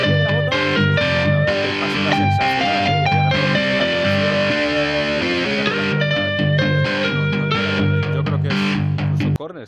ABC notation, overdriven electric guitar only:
X:1
M:4/4
L:1/8
Q:1/4=128
K:Gm
V:1 name="Overdriven electric guitar" clef=bass
[G,,D,] [G,,D,] [G,,D,G,] [G,,D,] [F,,C,F,] [G,,D,] [G,,D,G,]2 | [G,,D,G,] [G,,D,] [C,G,C] [G,DG] [G,,D,] [G,,D,] [G,,D,G,] [C,G,C] | [F,,C,F,] [G,,D,G,]2 [D,A,D]3 [^E,^B,^E] [^C,^G,^C] | [G,,D,G,] [G,,D,] [G,,D,] [G,,D,] [G,,D,] [G,,D,G,] [G,,D,] [G,,D,] |
[G,,D,G,] [G,,D,] [G,,D,] [G,,D,] [G,,D,G,] [G,,D,] [G,,D,] [G,,D,] |]